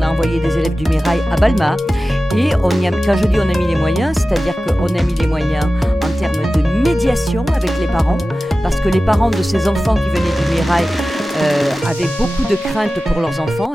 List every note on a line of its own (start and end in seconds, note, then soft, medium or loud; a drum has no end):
0.00 0.82 A#1 loud
0.00 0.43 C#3 medium
0.00 0.64 F3 medium
0.00 0.65 A#3 medium
0.00 0.44 C#4 loud
0.00 0.19 C#5 medium
0.23 1.26 A#2 loud
0.23 0.39 A#4 medium
0.23 0.62 A#4 loud
0.23 closed hi-hat medium
0.44 1.48 C#3 medium
0.44 0.60 C#5 medium
0.65 1.46 F3 medium
0.65 closed hi-hat medium
0.85 1.35 A#1 loud
0.85 1.25 A#3 medium
0.85 1.02 D#5 medium
0.85 kick loud
0.85 closed hi-hat medium
0.92 closed hi-hat medium
0.99 closed hi-hat medium
1.06 1.89 C#4 loud
1.06 1.85 C#5 medium
1.06 snare loud
1.06 closed hi-hat medium
1.27 1.89 A#3 medium
1.37 1.59 A#1 loud
1.37 kick medium
1.37 closed hi-hat medium
1.48 1.89 F3 medium
1.48 1.67 C5 medium
1.58 1.68 A#2 loud
1.58 closed hi-hat medium
1.68 1.89 C#3 medium
1.68 1.88 A#4 medium
1.68 cross-stick medium
1.79 closed hi-hat medium
1.89 2.29 F#1 loud
1.89 2.93 F#2 medium
1.89 2.05 G#4 loud
1.89 kick loud
1.89 closed hi-hat medium
2.10 3.13 C#3 medium
2.10 2.88 C#5 medium
2.30 2.50 F#2 loud
2.30 3.13 F#3 medium
2.30 closed hi-hat medium
2.51 2.94 F#2 loud
2.51 2.92 G#3 medium
2.51 3.09 G#4 medium
2.51 kick loud
2.51 closed hi-hat medium
2.71 3.75 C#4 loud
2.71 snare loud
2.71 closed hi-hat medium
2.92 3.22 C#2 loud
2.92 3.96 G#3 medium
2.92 3.08 C#5 medium
3.03 closed hi-hat medium
3.13 3.95 F#3 loud
3.13 3.29 D#5 medium
3.23 3.97 C#2 loud
3.23 kick loud
3.23 closed hi-hat medium
3.34 3.74 C#3 medium
3.34 3.50 C#5 medium
3.54 4.58 F#2 medium
3.54 3.70 C5 loud
3.54 3.93 C#5 loud
3.54 closed hi-hat medium
3.75 4.79 C#3 medium
3.75 3.91 C#5 medium
3.96 4.08 F#2 loud
3.96 4.77 F#3 medium
3.96 closed hi-hat medium
4.06 4.16 C#2 loud
4.16 4.46 F#1 loud
4.16 4.56 G#3 medium
4.16 4.32 D#5 medium
4.16 kick loud
4.16 closed hi-hat medium
4.37 5.20 C#4 loud
4.37 5.16 C#5 medium
4.37 snare loud
4.37 closed hi-hat medium
4.57 5.20 G#3 medium
4.68 4.90 F#2 loud
4.68 kick medium
4.68 closed hi-hat medium
4.79 5.20 F#3 medium
4.89 4.99 A#2 loud
4.89 closed hi-hat medium
4.99 5.19 F#1 loud
4.99 5.20 C#3 medium
4.99 kick medium
4.99 cross-stick medium
4.99 snare medium
5.10 closed hi-hat soft
5.16 5.60 A#1 loud
5.16 6.24 A#2 medium
5.16 5.36 A#4 medium
5.16 kick loud
5.16 closed hi-hat medium
5.23 closed hi-hat medium
5.40 6.44 C#3 medium
5.40 6.19 C#5 medium
5.61 5.81 A#1 loud
5.61 6.42 F3 medium
5.61 closed hi-hat medium
5.82 6.35 C#2 loud
5.82 6.22 A#3 medium
5.82 6.40 C#5 medium
5.82 kick loud
5.82 closed hi-hat medium
6.03 7.06 C#4 loud
6.03 snare loud
6.03 closed hi-hat medium
6.23 7.27 A#3 medium
6.23 6.39 C#5 medium
6.34 6.46 A#2 loud
6.34 closed hi-hat medium
6.43 6.54 C#2 loud
6.43 7.26 F3 medium
6.43 6.60 D#5 medium
6.54 7.44 A#1 loud
6.54 kick loud
6.54 closed hi-hat medium
6.65 7.05 C#3 medium
6.65 6.81 C#5 medium
6.85 7.89 A#2 loud
6.85 7.24 A#4 loud
6.85 7.02 A#4 loud
6.85 closed hi-hat medium
7.06 8.10 C#3 medium
7.06 7.22 C#5 medium
7.27 8.09 F3 medium
7.27 closed hi-hat medium
7.47 7.97 A#1 loud
7.47 7.88 A#3 medium
7.47 7.64 D#5 medium
7.47 kick medium
7.47 closed hi-hat medium
7.54 closed hi-hat medium
7.61 closed hi-hat medium
7.68 8.51 C#4 loud
7.68 8.47 C#5 medium
7.68 snare loud
7.68 closed hi-hat medium
7.89 8.51 A#3 medium
7.99 8.21 A#1 loud
7.99 kick loud
7.99 closed hi-hat medium
8.10 8.51 F3 medium
8.10 8.29 C5 medium
8.20 8.30 A#2 loud
8.20 closed hi-hat medium
8.30 8.51 C#3 medium
8.30 8.50 A#4 medium
8.30 cross-stick medium
8.41 closed hi-hat medium
8.51 8.91 F#1 loud
8.51 9.55 F#2 medium
8.51 8.67 G#4 loud
8.51 kick loud
8.51 closed hi-hat medium
8.71 9.75 C#3 medium
8.71 9.50 C#5 medium
8.92 9.12 F#2 loud
8.92 9.75 F#3 medium
8.92 closed hi-hat medium
9.13 9.56 F#2 loud
9.13 9.54 G#3 medium
9.13 9.71 G#4 medium
9.13 kick medium
9.13 closed hi-hat medium
9.33 10.37 C#4 loud
9.33 snare loud
9.33 closed hi-hat medium
9.54 9.84 C#2 loud
9.54 10.58 G#3 medium
9.54 9.70 C#5 medium
9.65 closed hi-hat medium
9.75 10.57 F#3 loud
9.75 9.91 D#5 medium
9.85 10.80 C#2 loud
9.85 kick medium
9.85 closed hi-hat medium
9.96 10.37 C#3 medium
9.96 10.12 C#5 medium
10.16 11.20 F#2 medium
10.16 10.32 C5 medium
10.16 10.55 C#5 loud
10.16 snare medium
10.16 closed hi-hat medium
10.22 snare medium
10.27 snare medium
10.32 snare medium
10.37 11.41 C#3 medium
10.37 10.53 C#5 medium
10.37 snare medium
10.42 snare medium
10.47 snare medium
10.53 snare medium
10.58 11.40 F#3 medium
10.58 snare medium
10.58 closed hi-hat medium
10.63 snare medium
10.68 snare medium
10.73 snare medium
10.78 10.95 F#2 loud
10.78 11.18 G#3 medium
10.78 10.95 D#5 medium
10.78 snare medium
10.78 closed hi-hat medium
10.84 snare medium
10.89 snare medium
10.94 11.09 C#2 loud
10.94 snare medium
10.99 11.82 C#4 loud
10.99 11.78 C#5 medium
10.99 snare medium
10.99 closed hi-hat medium
11.04 snare medium
11.10 snare medium
11.15 snare medium
11.19 11.82 G#3 medium
11.19 snare loud
11.25 snare medium
11.30 snare loud
11.30 closed hi-hat loud
11.35 snare medium
11.40 11.82 F#3 medium
11.40 snare loud
11.46 snare medium
11.51 snare loud
11.51 closed hi-hat medium
11.56 snare medium
11.61 11.82 C#3 medium
11.61 snare loud
11.66 snare medium
11.72 snare loud
11.72 closed hi-hat soft
11.77 snare loud
11.77 closed hi-hat medium
11.82 12.86 A#2 medium
11.82 11.98 A#4 medium
11.82 closed hi-hat medium
11.82 downlifter medium
12.03 13.06 C#3 medium
12.03 12.81 C#5 medium
12.24 13.04 F3 medium
12.44 12.84 A#3 medium
12.44 13.02 C#5 medium
12.65 13.65 C#4 loud
12.85 13.65 A#3 medium
12.85 13.01 C#5 medium
13.06 13.65 F3 medium
13.06 13.22 D#5 medium
13.27 13.65 C#3 medium
13.27 13.43 C#5 medium
13.47 13.65 A#2 loud
13.47 13.63 A#4 medium
13.47 13.65 A#4 loud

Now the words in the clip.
a envoyé des élèves du Mirail à Balma et quand je dis on a mis les moyens, c'est-à-dire qu'on a mis des moyens en termes de médiation avec les parents parce que les parents de ces enfants qui venaient du Mirail euh, avaient beaucoup de craintes pour leurs enfants